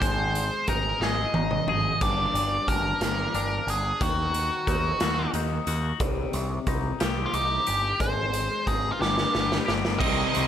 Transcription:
0.00 picked electric bass G#1, clean electric guitar G#3, lead electric guitar C5, kick, closed hi-hat
0.35 closed hi-hat
0.67 picked electric bass G#1, clean electric guitar D#4, lead electric guitar A#4, kick, closed hi-hat
1.00 picked electric bass G#1, clean electric guitar G#4, lead electric guitar D#5, snare
1.34 picked electric bass G#1, clean electric guitar D#4, high tom
1.51 mid tom
1.67 picked electric bass G#1, clean electric guitar G#4, mid tom
2.01 picked electric bass G1, clean electric guitar G2, lead electric guitar D5, kick, closed hi-hat, crash
2.34 picked electric bass G1, closed hi-hat
2.67 picked electric bass G1, clean electric guitar D4, lead electric guitar A#4, kick, closed hi-hat
3.01 picked electric bass G1, snare, closed hi-hat
3.34 picked electric bass G1, clean electric guitar D4, closed hi-hat
3.67 picked electric bass G1, lead electric guitar G#4, closed hi-hat
4.01 picked electric bass D#2, clean electric guitar D#3, lead electric guitar F#4, kick, closed hi-hat
4.34 closed hi-hat
4.67 picked electric bass D#2, clean electric guitar D#4, kick, closed hi-hat
5.00 picked electric bass D#2, clean electric guitar F#4, snare, closed hi-hat
5.34 picked electric bass D#2, clean electric guitar D#4, closed hi-hat
5.67 picked electric bass D#2, clean electric guitar F#4, closed hi-hat
6.00 picked electric bass C2, clean electric guitar C3, kick, closed hi-hat
6.33 picked electric bass C2, closed hi-hat
6.67 picked electric bass C2, clean electric guitar D#4, kick, closed hi-hat
7.00 picked electric bass C2, clean electric guitar G4, snare, closed hi-hat
7.26 lead electric guitar F4
7.34 picked electric bass C2, clean electric guitar D#4, lead electric guitar G4, closed hi-hat
7.67 picked electric bass G1, clean electric guitar G4, closed hi-hat
8.00 picked electric bass G#1, clean electric guitar G#3, lead electric guitar C5, kick, closed hi-hat
8.33 closed hi-hat
8.67 picked electric bass G#1, clean electric guitar D#4, lead electric guitar G#4, kick, closed hi-hat
8.92 lead electric guitar F4
8.99 picked electric bass G1, clean electric guitar G2, lead electric guitar G4, snare
9.18 snare
9.33 picked electric bass G1, clean electric guitar B3, snare
9.52 snare
9.66 picked electric bass G1, clean electric guitar G4, snare
9.85 snare
9.98 picked electric bass C2, clean electric guitar C3 D#3 G3, overdriven electric guitar C3 G3 C4, lead electric guitar D#5, kick, crash
10.34 picked electric bass C2, overdriven electric guitar C3 G3 C4, closed hi-hat

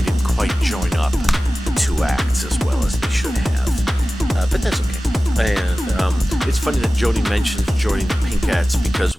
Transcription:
0.07 kick, closed hi-hat, mid tom, ride
0.19 closed hi-hat
0.29 analog synth bass B1, open hi-hat
0.40 analog synth bass B1, closed hi-hat, mid tom
0.50 kick, clap, closed hi-hat, ride
0.61 analog synth bass B1, open hi-hat, mid tom
0.71 open hi-hat
0.82 analog synth bass B1, closed hi-hat
0.92 kick, closed hi-hat, mid tom, ride
1.03 closed hi-hat
1.13 analog synth bass F#1, open hi-hat, mid tom
1.24 analog synth bass B1, closed hi-hat
1.34 kick, clap, closed hi-hat, ride
1.45 analog synth bass B1, closed hi-hat, mid tom
1.55 open hi-hat
1.66 analog synth bass B1, closed hi-hat, mid tom
1.76 kick, closed hi-hat, ride
1.88 closed hi-hat
1.98 analog synth bass B1, open hi-hat, mid tom
2.09 analog synth bass B1, closed hi-hat
2.19 kick, clap, closed hi-hat, mid tom, ride
2.30 analog synth bass B1, open hi-hat
2.40 open hi-hat
2.51 analog synth bass B1, closed hi-hat, mid tom
2.61 kick, closed hi-hat, ride
2.72 closed hi-hat, mid tom
2.82 analog synth bass F#1, open hi-hat
2.93 analog synth bass B1, closed hi-hat
3.03 kick, clap, closed hi-hat, mid tom, ride
3.14 analog synth bass B1, closed hi-hat
3.24 open hi-hat, mid tom
3.35 analog synth bass B1, closed hi-hat
3.45 kick, closed hi-hat, mid tom, ride
3.57 closed hi-hat
3.67 analog synth bass B1, open hi-hat, mid tom
3.78 analog synth bass B1, closed hi-hat
3.88 kick, clap, closed hi-hat, ride
3.99 analog synth bass B1, open hi-hat, mid tom
4.09 open hi-hat
4.20 analog synth bass B1, closed hi-hat, mid tom
4.30 kick, closed hi-hat, ride
4.41 closed hi-hat
4.51 analog synth bass F#1, open hi-hat, mid tom
4.62 analog synth bass B1, closed hi-hat
4.72 kick, clap, closed hi-hat, mid tom, ride
4.84 analog synth bass B1, closed hi-hat
4.94 open hi-hat
5.05 analog synth bass B1, closed hi-hat, mid tom
5.15 kick, closed hi-hat, ride
5.26 closed hi-hat, mid tom
5.36 analog synth bass B1, open hi-hat
5.47 analog synth bass B1, closed hi-hat
5.57 kick, clap, closed hi-hat, mid tom, ride
5.68 analog synth bass B1, open hi-hat
5.78 open hi-hat, mid tom
5.89 analog synth bass B1, closed hi-hat
5.99 kick, closed hi-hat, ride
6.10 closed hi-hat, mid tom
6.20 analog synth bass F#1, open hi-hat
6.31 analog synth bass B1, closed hi-hat, mid tom
6.41 kick, clap, closed hi-hat, ride
6.52 analog synth bass B1, closed hi-hat
6.63 open hi-hat, mid tom
6.74 analog synth bass B1, closed hi-hat
6.84 kick, closed hi-hat, mid tom, ride
6.95 closed hi-hat
7.05 analog synth bass B1, open hi-hat
7.16 analog synth bass B1, closed hi-hat, mid tom
7.26 kick, clap, closed hi-hat, ride
7.37 analog synth bass B1, open hi-hat, mid tom
7.47 open hi-hat
7.58 analog synth bass B1, closed hi-hat
7.68 kick, closed hi-hat, mid tom, ride
7.79 closed hi-hat
7.89 analog synth bass F#1, open hi-hat, mid tom
8.00 analog synth bass B1, closed hi-hat
8.10 kick, clap, closed hi-hat, ride
8.21 analog synth bass B1, closed hi-hat, mid tom
8.32 open hi-hat
8.42 analog synth bass B1, closed hi-hat, mid tom
8.52 kick, closed hi-hat, ride
8.64 closed hi-hat
8.74 analog synth bass B1, open hi-hat, mid tom
8.85 analog synth bass B1, closed hi-hat
8.95 kick, clap, closed hi-hat, mid tom, ride
9.06 analog synth bass B1, open hi-hat

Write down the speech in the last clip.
didn't quite join up the two acts as well as they should have. Uh, but that's okay. And um, it's funny that Joanie mentions joining the Pinkettes because